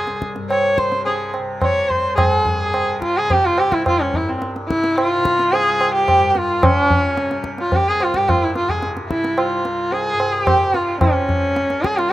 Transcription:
Already playing: C2 G2 C3 G#4
0.07 tabla te
0.22 tabla ke
0.36 G2, tabla te
0.50 C#5, tabla na
0.77 C5, tabla ke
0.88 C3, tabla te
1.05 G#4, tabla tin
1.34 tabla na
1.38 C3
1.61 C#5, tabla na, tabla ge
1.88 C2 C5, tabla ge
2.16 G2 G#4, tabla na, tabla ge
2.46 tabla ge
2.70 C3
2.74 tabla na
3.02 F4, tabla ke
3.17 C3 G#4
3.30 G4, tabla tin, tabla ge
3.45 F4
3.58 G4, tabla na
3.70 C2 E4, tabla ke
3.86 F4, tabla na, tabla ge
4.01 C#4
4.14 E4, tabla ge
4.19 G2
4.29 C4
4.42 tabla te
4.56 tabla te
4.69 C3 E4, tabla ke
4.84 tabla te
4.96 F4, tabla na
5.18 C3
5.25 tabla ke
5.39 tabla te
5.53 G#4, tabla tin
5.67 C2
5.81 tabla na
5.95 G4
6.08 tabla na, tabla ge
6.17 G2
6.30 G4
6.35 F4, tabla te
6.63 C3 C#4, tabla na, tabla ge
6.91 tabla ge
7.17 C3, tabla te
7.31 tabla te
7.44 tabla ke
7.58 F4, tabla te
7.66 C2
7.72 G4, tabla tin, tabla ge
7.89 G#4
8.00 F4, tabla na
8.14 G2 G4, tabla ke
8.29 F4, tabla na, tabla ge
8.43 E4
8.55 F4, tabla te
8.65 C3, tabla ge
8.69 G#4
8.83 tabla te
8.97 tabla te
9.09 E4, tabla ke
9.15 C3
9.24 tabla te
9.38 F4, tabla na
9.64 C2, tabla te
9.92 G#4, tabla tin
10.13 G2
10.20 tabla na
10.33 G4
10.47 tabla na, tabla ge
10.63 C3
10.74 F4, tabla te
11.01 C#4, tabla na, tabla ge
11.13 C3
11.29 tabla ge
11.56 tabla te
11.62 C2
11.70 tabla te
11.83 G#4, tabla ke
11.97 F4, tabla te

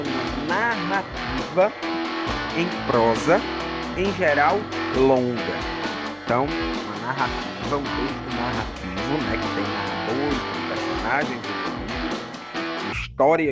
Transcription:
0.05 E2 B2 E3, kick, crash, shaker
0.27 E2 B2, ride, shaker
0.39 shaker
0.49 E2 B2, kick, snare, ride, shaker
0.71 G2 D3 G3, ride, shaker
0.82 shaker
0.93 E2 B2, kick, ride, shaker
1.14 E2 B2 E3, ride, shaker
1.28 shaker
1.37 E2 B2, kick, snare, ride, shaker
1.60 muted distorted electric guitar stroke, ride
1.82 E3 B3 E4, kick, ride, shaker
1.94 shaker
2.05 E2 B2 E3, ride, shaker
2.17 shaker
2.27 D3 A3 D4, kick, snare, ride, shaker
2.49 A2 E3 A3, ride, shaker
2.72 kick, ride, shaker
2.93 ride, shaker
3.04 shaker
3.15 G2 D3 G3, kick, snare, ride, shaker
3.27 shaker
3.38 E2 B2 E3, ride, shaker
3.49 shaker
3.60 E2 B2 E3, kick, ride, shaker
3.82 E2 B2, ride, shaker
4.05 E2 B2, kick, snare, ride, shaker
4.27 G2 D3 G3, ride, shaker
4.49 E2 B2, kick, ride, shaker
4.71 E2 B2 E3, ride, shaker
4.84 shaker
4.93 E2 B2, kick, snare, ride, shaker
5.16 muted distorted electric guitar stroke, ride, shaker
5.28 shaker
5.37 E3 B3 E4, kick, ride, shaker
5.59 E2 B2 E3, ride, shaker
5.71 shaker
5.82 D3 A3 D4, kick, snare, ride, shaker
6.05 muted distorted electric guitar stroke, ride, shaker
6.27 E2 B2, kick, ride, shaker
6.48 E3 B3 E4, ride, shaker
6.62 shaker
6.71 E2 B2, kick, ride, shaker
6.76 snare
6.94 E2 B2, ride, shaker
7.17 E2 B2 E3, kick, crash, shaker
7.39 E2 B2, ride, shaker
7.52 shaker
7.61 E2 B2, kick, ride, shaker
7.65 snare
7.84 G2 D3 G3, ride, shaker
8.07 E2 B2, kick, ride, shaker
8.28 E2 B2 E3, ride, shaker
8.42 shaker
8.52 E2 B2, kick, snare, ride, shaker
8.74 muted distorted electric guitar stroke, ride, shaker
8.97 E3 B3 E4, kick, ride, shaker
9.19 E2 B2 E3, ride, shaker
9.31 shaker
9.41 D3 A3 D4, kick, snare, ride, shaker
9.63 A2 E3 A3, ride
9.76 shaker
9.86 kick, ride, shaker
10.08 ride, shaker
10.29 G2 D3 G3, kick, snare, ride, shaker
10.53 E2 B2 E3, ride, shaker
10.66 shaker
10.75 E2 B2 E3, kick, crash, shaker
10.99 E2 B2, ride, shaker
11.20 E2 B2, kick, snare, ride, shaker
11.43 G2 D3 G3, ride, shaker
11.66 E2 B2, kick, ride, shaker
11.88 E2 B2 E3, ride, shaker
12.00 shaker
12.11 E2 B2, kick, snare, ride, shaker
12.33 muted distorted electric guitar stroke, ride, shaker
12.45 shaker
12.54 E3 B3 E4, kick, ride, shaker
12.77 E2 B2 E3, ride, shaker

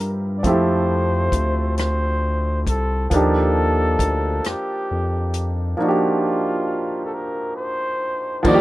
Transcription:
Already playing: G2 G3 C4 E4 F4 G4 A#4
0.00 closed hi-hat
0.38 D5
0.43 F2 F3 A3 C4 E4 C5, kick, closed hi-hat
0.48 G4
1.32 D2, kick, closed hi-hat
1.78 C5, cross-stick, closed hi-hat
2.67 C2 A4, kick, closed hi-hat
3.10 D#2 F3 A#3 D4 D#4, kick, closed hi-hat
3.14 G4 A4
3.99 D2, kick, closed hi-hat
4.44 F2 G4, cross-stick, closed hi-hat
4.91 F2
5.34 closed hi-hat
5.77 F3 A#3 D4 D#4 F4
5.82 F#4
5.88 G4
7.05 A4
7.14 A#4
7.57 C5
8.43 D#2 F3 G3 A#3 D#4 F4, kick, crash
8.48 F#4 D5
8.54 G4

